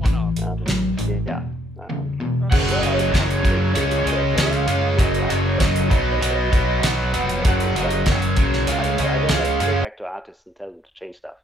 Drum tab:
CC |----------------|x---------------|----------------|----------------|
HH |x-x-x-x---------|-xxxxxx-xxx-xxx-|xxx-xxx-x-x-x-xx|xxxxxxx-xxx-xxx-|
SD |----o-----------|----o-------o---|----o-------o---|----o--o----o---|
BD |o---------------|o---o-o---------|o---o-o---o-----|o---o-o---------|